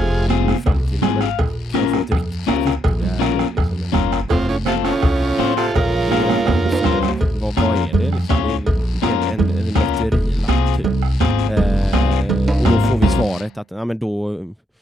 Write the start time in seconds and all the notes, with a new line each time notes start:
Already playing: F1 C3 F4 G#4
0.29 C4 F4 G#4, bombo rim, high conga, short guiro
0.48 bombo rim, high conga, short guiro
0.66 C2, bombo low, bombo rim, cowbell, long guiro
1.02 G#1 C4 F4 G#4 G#5, bombo rim, high conga, low conga, short guiro
1.21 F5, bombo rim, short guiro
1.39 A#1, bombo low, bombo rim, cowbell, long guiro
1.74 C#4 F4 A#4, bombo rim, high conga, short guiro
1.93 bombo rim, high conga, short guiro
2.12 F2, bombo low, bombo rim, cowbell, long guiro
2.47 C#2 C#4 F4 A#4, bombo rim, high conga, low timbale, short guiro
2.66 bombo rim, short guiro
2.84 A#1, bombo low, bombo rim, cowbell, long guiro
3.03 low conga
3.19 C#4 F4 A#4, bombo rim, high conga, short guiro
3.39 bombo rim, high conga, short guiro
3.57 F2, bombo low, bombo rim, cowbell, long guiro
3.92 F#1 C#4 F4 A#4, bombo low, bombo rim, high conga, low conga, short guiro
4.12 bombo rim, short guiro
4.29 F1 A2 C4 F4, bombo low, bombo rim, cowbell, long guiro
4.48 A2 C#4 F4
4.65 C3 C4 F4 A4, bombo rim, high conga, short guiro
4.84 A2 C#4 F4, bombo rim, short guiro
5.02 C2, bombo low, bombo rim, cowbell, long guiro
5.39 A1 C4 F4 C5, bombo rim, high conga, short guiro
5.57 C3 F4 A4, bombo rim, short guiro
5.74 A#1 C#3 F4 A#4, bombo low, bombo rim, cowbell, long guiro
6.11 C#4 F4 A#4, bombo rim, high conga, short guiro
6.30 bombo rim, high conga, short guiro
6.47 F2, bombo low, bombo rim, cowbell, high conga, high timbale, long guiro
6.66 high conga
6.72 high timbale
6.84 C#2 C#4 F4 C5, bombo low, bombo rim, low conga, short guiro
7.02 bombo rim, low conga, short guiro
7.09 low timbale
7.21 A#1, bombo low, cowbell, long guiro
7.57 F2 C#4 F4 A#4, bombo rim, cowbell, high conga, short guiro
7.76 short guiro
7.93 F2, cowbell, low conga, long guiro
8.13 bombo rim
8.29 C#2 C#4 F4 C#5, bombo low, bombo rim, cowbell, high conga, low timbale, short guiro
8.48 short guiro
8.66 A#1, bombo low, cowbell, long guiro
9.02 F2 C#4 F4 A#4, bombo rim, cowbell, high conga, short guiro
9.22 short guiro
9.39 F2, cowbell, low conga, long guiro
9.75 C#2 C#4 F4 A#4, bombo low, bombo rim, cowbell, high conga, short guiro
9.93 short guiro
10.12 F1, bombo low, cowbell, long guiro
10.48 C2 C4 F4 G#4, bombo rim, cowbell, high conga, short guiro
10.66 short guiro
10.84 C2, cowbell, low conga, long guiro
11.02 bombo rim
11.20 G#1 C4 F4 G#4, bombo low, bombo rim, cowbell, high conga, short guiro
11.39 short guiro
11.57 F1, bombo low, cowbell, low conga, long guiro
11.93 C2 C4 F4 G#4, bombo rim, cowbell, high conga, short guiro
12.11 short guiro
12.29 C2, cowbell, low conga, long guiro
12.48 high timbale
12.65 G#1 C4 F4 A#4, bombo low, bombo rim, cowbell, high conga, low conga, low timbale, short guiro
12.84 low timbale, short guiro
13.02 A#1 C#4 F4 A#4, bombo low, low conga, low timbale, long guiro